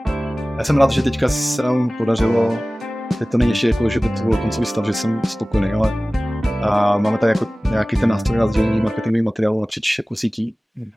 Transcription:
0.05 fretless electric bass D2, grand piano A3 D4 G4 C5, clean electric guitar E4, kick, closed hi-hat
0.37 clean electric guitar D4, closed hi-hat
0.67 fretless electric bass D2, clean electric guitar C4, closed hi-hat
0.98 snare, closed hi-hat
1.28 fretless electric bass D3, clean electric guitar D4, kick, closed hi-hat
1.59 clean electric guitar D4
1.90 clean electric guitar C4
2.18 fretless electric bass G2, grand piano A3 D4 G4 B4, clean electric guitar E4, kick, crash, shaker
2.50 clean electric guitar D4, snare, closed hi-hat
2.80 clean electric guitar C4, closed hi-hat
3.11 snare, closed hi-hat, shaker
3.41 fretless electric bass G2, clean electric guitar D4, kick, snare, closed hi-hat
3.71 fretless electric bass D2, clean electric guitar D4, kick, snare, closed hi-hat, shaker
4.02 fretless electric bass G2, clean electric guitar C4, kick, snare, closed hi-hat
4.31 fretless electric bass D2, grand piano G3 C4 F4 A4, clean electric guitar E4, kick, closed hi-hat, shaker
4.63 clean electric guitar D4, closed hi-hat
4.93 clean electric guitar C4, snare, closed hi-hat
5.24 snare, closed hi-hat, shaker
5.53 fretless electric bass A1, clean electric guitar D4, kick, closed hi-hat
5.84 fretless electric bass A1, clean electric guitar D4, kick, closed hi-hat, shaker
6.14 fretless electric bass D2, clean electric guitar C4, kick, closed hi-hat
6.43 fretless electric bass C2, grand piano B3 E4 A4 D5, clean electric guitar E4, kick, closed hi-hat, shaker
6.74 clean electric guitar D4, closed hi-hat
7.05 clean electric guitar C4, snare, closed hi-hat
7.35 snare, closed hi-hat, shaker
7.65 fretless electric bass C2, clean electric guitar D4, kick, snare, closed hi-hat
7.95 fretless electric bass G2, clean electric guitar D4, kick, snare, closed hi-hat, shaker
8.25 fretless electric bass C2, clean electric guitar C4, kick, closed hi-hat
8.54 fretless electric bass C2, grand piano E4 A4 B4 C5, clean electric guitar E4, kick, closed hi-hat, shaker
8.86 clean electric guitar D4, closed hi-hat, shaker

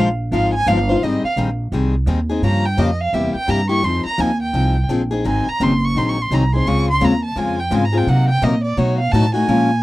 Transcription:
Already playing: upright bass A#1
0.31 upright bass G#1, steel-string acoustic guitar F3 G#3 D#4 F4 C5, violin F5
0.54 violin G#5
0.66 upright bass G1, steel-string acoustic guitar F3 G#3 D#4 F4 C5, violin F5
0.89 steel-string acoustic guitar D#4 F4 C5
1.02 upright bass G#1, steel-string acoustic guitar D#3 G3 C4 D#4 G#4, violin D#5
1.23 violin F5, muted upright bass stroke
1.36 upright bass A#1, steel-string acoustic guitar D#3 G3 C4 D#4 G#4
1.72 upright bass C2, steel-string acoustic guitar D#3 G3 C4 D#4 G#4
2.06 upright bass D#2, steel-string acoustic guitar D#3 G3 C4 D#4 G#4
2.29 steel-string acoustic guitar C4 D#4 G#4
2.42 upright bass G2, steel-string acoustic guitar C#3 F3 A#3 F4 G4, violin A#5
2.65 violin G5
2.77 upright bass F2, steel-string acoustic guitar C#3 F3 A#3 F4 G4, violin D#5
3.01 violin F5
3.13 upright bass E2, steel-string acoustic guitar C3 G3 A#3 E4 G4, violin E5
3.34 violin G5, muted upright bass stroke
3.48 upright bass G2, steel-string acoustic guitar C3 G3 A#3 E4 G4, violin A#5
3.69 steel-string acoustic guitar A#3 E4 G4, violin C#6
3.83 upright bass F2, steel-string acoustic guitar F3 C4 D#4 G#4, violin C6
4.05 violin A#5, muted upright bass stroke
4.18 upright bass D#2, steel-string acoustic guitar F3 C4 D#4 G#4, violin G#5
4.43 violin G5
4.53 upright bass C2, steel-string acoustic guitar F3 C4 D#4 G#4
4.89 upright bass A#1, steel-string acoustic guitar F3 C4 D#4 G#4
5.11 steel-string acoustic guitar C4 D#4 G#4
5.24 upright bass G#1, steel-string acoustic guitar D#3 F#3 C4 D#4 G#4, violin G#5
5.47 violin A#5, muted upright bass stroke
5.60 upright bass F#1, steel-string acoustic guitar D#3 F#3 C4 D#4 G#4, violin C6
5.84 violin C#6
5.95 upright bass A#1, steel-string acoustic guitar D#3 F#3 C4 D#4 G#4, violin C6
6.09 violin C#6
6.22 violin C6
6.31 upright bass C2, steel-string acoustic guitar D#3 F#3 C4 D#4 G#4, violin A#5
6.54 steel-string acoustic guitar C4 D#4 G#4, violin C6
6.66 upright bass C#2, steel-string acoustic guitar C#3 G#3 C4 F4 G#4, violin C#6
6.91 violin C6
7.01 upright bass D#2, steel-string acoustic guitar C#3 G#3 C4 F4 G#4, violin A#5
7.25 violin A5
7.36 upright bass F2, steel-string acoustic guitar C#3 G#3 C4 F4 G#4, violin G#5
7.60 violin G5
7.71 upright bass G#2, steel-string acoustic guitar C#3 G#3 C4 F4 G#4, violin G#5
7.85 violin A#5
7.93 steel-string acoustic guitar C4 F4 G#4
7.97 violin G5
8.07 upright bass C3, steel-string acoustic guitar C3 F#3 A#3 D#4 A#4, violin F#5
8.29 violin G5
8.42 upright bass A#2, steel-string acoustic guitar C3 F#3 A#3 D#4 A#4, violin D#5
8.64 violin D5
8.77 upright bass B2, steel-string acoustic guitar B2 F#3 A3 D#4 F#4, violin C#5
8.99 violin F5
9.12 upright bass A2, steel-string acoustic guitar B2 F#3 A3 D#4 F#4, violin A5
9.34 steel-string acoustic guitar A3 D#4 F#4, violin G#5
9.48 upright bass A#2, steel-string acoustic guitar F3 G#3 C#4 F4 A#4

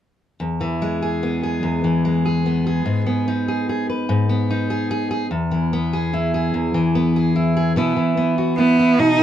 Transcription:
0.40 steel-string acoustic guitar E2
0.61 steel-string acoustic guitar E3
0.82 steel-string acoustic guitar G#3
1.02 steel-string acoustic guitar G#4
1.23 steel-string acoustic guitar B3
1.43 steel-string acoustic guitar G#4
1.63 steel-string acoustic guitar E2
1.84 steel-string acoustic guitar E3
2.05 steel-string acoustic guitar G#3
2.25 steel-string acoustic guitar G#4
2.46 steel-string acoustic guitar B3
2.67 steel-string acoustic guitar G#4
2.86 steel-string acoustic guitar G#2
3.06 steel-string acoustic guitar B3
3.28 steel-string acoustic guitar D#4
3.48 steel-string acoustic guitar G#4
3.69 steel-string acoustic guitar G#4
3.89 steel-string acoustic guitar B4
4.09 steel-string acoustic guitar G#2
4.29 steel-string acoustic guitar B3
4.50 steel-string acoustic guitar D#4
4.70 steel-string acoustic guitar G#4
4.91 steel-string acoustic guitar G#4
5.11 steel-string acoustic guitar G#4
5.31 steel-string acoustic guitar E2
5.51 steel-string acoustic guitar E3
5.73 steel-string acoustic guitar B3
5.93 steel-string acoustic guitar G#4
6.13 steel-string acoustic guitar E4
6.34 steel-string acoustic guitar G#4
6.54 steel-string acoustic guitar E2
6.74 steel-string acoustic guitar E3
6.95 steel-string acoustic guitar B3
7.16 steel-string acoustic guitar G#4
7.36 steel-string acoustic guitar E4
7.57 steel-string acoustic guitar G#4
7.76 steel-string acoustic guitar B2 E3 B3 E4
7.96 steel-string acoustic guitar E3
8.17 steel-string acoustic guitar B3
8.38 steel-string acoustic guitar F#4
8.58 cello B3, steel-string acoustic guitar E4
8.79 steel-string acoustic guitar E4
8.99 steel-string acoustic guitar B2, cello D#4
9.18 steel-string acoustic guitar D#3

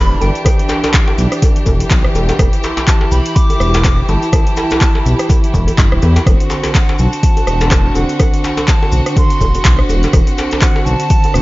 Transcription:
Already playing: detuned saw bass E1, string section E3 D4 G4, flute B5
0.21 detuned saw bass G1, flute G5, djembe tone, maracas
0.35 closed hi-hat, maracas
0.45 kick, cross-stick, closed hi-hat, djembe bass, maracas
0.59 closed hi-hat
0.69 djembe slap, maracas
0.84 closed hi-hat, djembe slap, djembe tone, maracas
0.94 kick, clap, closed hi-hat, maracas
1.08 djembe slap
1.18 detuned saw bass B1, maracas
1.32 cross-stick, closed hi-hat, maracas
1.42 kick, closed hi-hat, djembe tone, maracas
1.56 closed hi-hat
1.66 detuned saw bass E1, kick, djembe tone, djembe bass, maracas
1.80 closed hi-hat, djembe tone, maracas
1.91 detuned saw bass B1, kick, clap, closed hi-hat, maracas
2.04 cross-stick
2.15 detuned saw bass E1, djembe tone, maracas
2.29 closed hi-hat, djembe slap, maracas
2.39 detuned saw bass E1, string section E4, kick, cross-stick, closed hi-hat, djembe bass, maracas
2.53 closed hi-hat
2.63 djembe slap, maracas
2.77 closed hi-hat, djembe slap, djembe tone, maracas
2.88 flute A5, kick, clap, closed hi-hat, maracas
3.01 djembe slap
3.12 detuned saw bass B1, flute B5, maracas
3.25 closed hi-hat, maracas
3.36 flute D6, kick, closed hi-hat, maracas
3.50 closed hi-hat, djembe tone
3.60 detuned saw bass E1, cross-stick, maracas
3.74 closed hi-hat, djembe slap, maracas
3.84 kick, cross-stick, clap, closed hi-hat, djembe tone, maracas
4.09 detuned saw bass G1, flute A5, djembe tone, maracas
4.22 closed hi-hat, maracas
4.33 kick, cross-stick, closed hi-hat, djembe bass, maracas
4.47 closed hi-hat
4.57 djembe slap, maracas
4.70 closed hi-hat, djembe slap, djembe tone, maracas
4.81 kick, clap, closed hi-hat, maracas
4.95 djembe slap
5.06 detuned saw bass B1, maracas
5.19 cross-stick, closed hi-hat, maracas
5.29 kick, closed hi-hat, djembe tone, maracas
5.44 closed hi-hat
5.54 detuned saw bass E1, kick, djembe tone, djembe bass, maracas
5.67 closed hi-hat, djembe tone, maracas
5.78 detuned saw bass G1, kick, clap, closed hi-hat, maracas
5.92 detuned saw bass D1, cross-stick
6.02 detuned saw bass E2, djembe tone, maracas
6.16 closed hi-hat, djembe slap, maracas
6.26 detuned saw bass E1, string section D3 C4 F#4, kick, cross-stick, closed hi-hat, djembe bass, maracas
6.40 closed hi-hat
6.50 djembe slap, maracas
6.63 closed hi-hat, djembe slap, djembe tone, maracas
6.75 flute F#5, kick, clap, closed hi-hat
6.89 djembe slap
6.99 detuned saw bass B1, flute A5, maracas
7.13 closed hi-hat, maracas
7.23 kick, closed hi-hat, maracas
7.37 closed hi-hat, djembe tone
7.47 detuned saw bass E1, cross-stick, maracas
7.61 closed hi-hat, djembe slap, maracas
7.71 kick, cross-stick, clap, closed hi-hat, djembe tone, maracas
7.95 detuned saw bass E1, flute F#5, djembe tone, maracas
8.09 closed hi-hat, maracas
8.20 kick, cross-stick, closed hi-hat, djembe bass, maracas
8.34 closed hi-hat
8.44 djembe slap, maracas
8.57 closed hi-hat, djembe slap, djembe tone, maracas
8.68 flute A5, kick, clap, closed hi-hat, maracas
8.83 djembe slap
8.92 detuned saw bass B1, maracas
9.06 cross-stick, closed hi-hat, maracas
9.16 flute C6, kick, closed hi-hat, djembe tone, maracas
9.30 closed hi-hat
9.41 detuned saw bass E1, kick, djembe tone, djembe bass, maracas
9.55 closed hi-hat, djembe tone, maracas
9.65 detuned saw bass B1, kick, clap, closed hi-hat
9.79 cross-stick
9.89 detuned saw bass E1, djembe tone, maracas
10.03 closed hi-hat, djembe slap, maracas
10.13 detuned saw bass E1, kick, cross-stick, closed hi-hat, djembe bass, maracas
10.27 closed hi-hat
10.38 djembe slap, maracas
10.51 closed hi-hat, djembe slap, djembe tone, maracas
10.61 flute F#5, kick, clap, closed hi-hat
10.76 djembe slap
10.85 detuned saw bass B1, flute A5, maracas
11.00 closed hi-hat, maracas
11.10 kick, closed hi-hat, maracas
11.24 closed hi-hat, djembe tone
11.34 detuned saw bass E1, cross-stick, maracas

